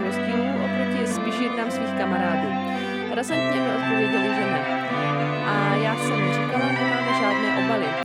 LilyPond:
<<
  \new Staff \with { instrumentName = "Violin" } { \time 3/4 \key c \major \tempo 4 = 112 e''8 f''8 e''8. b'16 d''4 | c''2 r4 | e''8 g''8 a''4 g''8 f''16 e''16 | d''8 f''16 e''16 d''2 |
g''8 b''8 c'''8 b''8 a''8 g''16 f''16 | }
  \new Staff \with { instrumentName = "Violin" } { \time 3/4 \key c \major e'4 e'4 f'4 | e'4 e'8 f'8 g'8 a'8 | r8 e'4 e'4 e'8 | f'8 f'4 f'4 f'8 |
r8 e'4 e'4 e'8 | }
  \new Staff \with { instrumentName = "Viola" } { \time 3/4 \key c \major b4 b4 a8 b8 | c'2 b8 r8 | r8 c'4 c'4 c'8 | b8 b4 b4 b8 |
r8 c'4 c'4 c'8 | }
  \new Staff \with { instrumentName = "Cello" } { \clef bass \time 3/4 \key c \major g,2 f,4 | g,2~ g,8 r8 | c4 c4 c4 | d4 d4 d4 |
c4 c4 c4 | }
>>